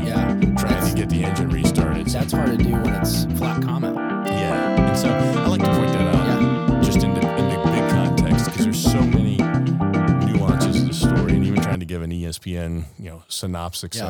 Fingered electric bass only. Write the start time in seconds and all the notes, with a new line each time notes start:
0.16 C2
0.43 C2
0.83 A#1
1.10 E2
1.38 C3
1.78 E2
2.06 C2
2.32 C2
2.60 C2
3.02 A#1
3.29 E2
3.57 C3
4.78 C3
5.20 C3
5.47 G2
5.75 C3
6.15 C3
6.42 C3
6.68 C3
6.96 C3
7.38 C3
7.65 E3
7.93 C3
8.31 A#2
8.47 muted fingered electric bass stroke
8.60 A3
8.74 muted fingered electric bass stroke
8.86 A#2
9.13 C3
9.54 C3
9.81 G2
10.08 C3
10.48 C3
10.77 C3
11.03 C3
11.29 C3
11.71 C3